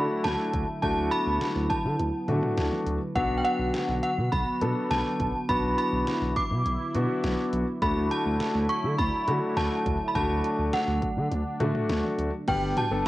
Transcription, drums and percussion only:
0.24 snare loud
0.24 closed hi-hat medium
0.54 kick medium
0.54 closed hi-hat medium
0.83 kick loud
0.83 closed hi-hat medium
1.12 closed hi-hat medium
1.41 snare loud
1.41 closed hi-hat medium
1.70 kick medium
1.70 closed hi-hat medium
2.00 closed hi-hat medium
2.28 closed hi-hat medium
2.28 mid tom medium
2.43 mid tom medium
2.58 snare loud
2.58 closed hi-hat medium
2.72 mid tom medium
2.87 closed hi-hat medium
3.16 kick loud
3.16 closed hi-hat medium
3.45 closed hi-hat medium
3.74 snare loud
3.74 closed hi-hat medium
4.03 closed hi-hat medium
4.32 kick medium
4.32 closed hi-hat medium
4.61 closed hi-hat medium
4.91 snare loud
4.91 closed hi-hat medium
5.20 kick medium
5.20 closed hi-hat medium
5.49 kick loud
5.49 closed hi-hat medium
5.78 closed hi-hat medium
6.07 snare loud
6.07 closed hi-hat medium
6.36 kick medium
6.36 closed hi-hat medium
6.66 closed hi-hat medium
6.95 closed hi-hat medium
7.24 snare loud
7.24 closed hi-hat medium
7.53 closed hi-hat medium
7.82 kick loud
7.82 closed hi-hat medium
8.11 closed hi-hat medium
8.40 snare loud
8.40 closed hi-hat medium
8.69 closed hi-hat medium
8.99 kick medium
8.99 closed hi-hat medium
9.28 closed hi-hat medium
9.57 snare loud
9.57 closed hi-hat medium
9.86 kick medium
9.86 closed hi-hat medium
10.15 kick loud
10.15 closed hi-hat medium
10.44 closed hi-hat medium
10.73 snare loud
10.73 closed hi-hat medium
11.02 kick medium
11.02 closed hi-hat medium
11.32 closed hi-hat medium
11.60 closed hi-hat medium
11.60 mid tom medium
11.75 mid tom medium
11.90 snare loud
11.90 closed hi-hat medium
12.04 mid tom medium
12.19 closed hi-hat medium
12.48 kick loud
12.48 closed hi-hat medium
12.48 crash medium
12.77 closed hi-hat medium
12.77 mid tom medium

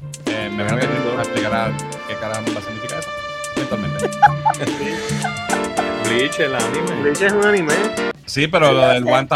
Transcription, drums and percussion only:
0.13 closed hi-hat medium
0.13 cabasa medium
0.26 snare loud
0.26 closed hi-hat soft
0.26 cabasa medium
0.41 high conga soft
0.41 cabasa soft
0.68 closed hi-hat medium
0.68 high conga medium
0.68 low conga medium
0.68 cabasa medium
0.81 closed hi-hat soft
0.81 cabasa medium
0.97 cabasa soft
1.24 closed hi-hat medium
1.24 cabasa medium
1.37 snare loud
1.37 closed hi-hat soft
1.37 cabasa medium
1.51 high conga medium
1.51 cabasa soft
1.65 low conga medium
1.79 closed hi-hat medium
1.79 cabasa medium
1.92 closed hi-hat soft
1.92 cabasa medium
2.07 cabasa soft
2.34 closed hi-hat medium
2.34 cabasa medium
2.47 snare loud
2.47 closed hi-hat soft
2.47 cabasa medium
2.62 cabasa soft
2.89 closed hi-hat medium
2.89 cabasa medium
3.02 closed hi-hat soft
3.02 cabasa medium
3.17 cabasa soft
3.44 closed hi-hat medium
3.44 cabasa medium
3.57 snare loud
3.57 closed hi-hat soft
3.57 cabasa medium
3.71 high conga medium
3.71 cabasa soft
3.84 low conga medium
3.99 closed hi-hat medium
3.99 high conga medium
3.99 cabasa medium
4.11 closed hi-hat medium
4.11 cabasa medium
4.26 low conga medium
4.26 cabasa soft
4.54 closed hi-hat medium
4.54 cabasa medium
4.67 snare loud
4.67 closed hi-hat soft
4.67 cabasa medium
4.82 high conga medium
4.82 cabasa soft
5.09 closed hi-hat medium
5.09 high conga medium
5.09 low conga medium
5.09 cabasa medium
5.22 closed hi-hat medium
5.37 closed hi-hat soft
5.50 open hi-hat loud
5.64 closed hi-hat medium
5.77 closed hi-hat medium
6.05 open hi-hat medium
6.19 closed hi-hat medium
6.32 closed hi-hat medium
6.60 cross-stick medium
6.60 open hi-hat loud
6.74 closed hi-hat soft
6.87 closed hi-hat medium
7.15 cross-stick medium
7.15 open hi-hat medium
7.29 closed hi-hat medium
7.42 closed hi-hat medium
7.57 closed hi-hat soft
7.70 open hi-hat loud
7.84 closed hi-hat medium
7.97 closed hi-hat medium

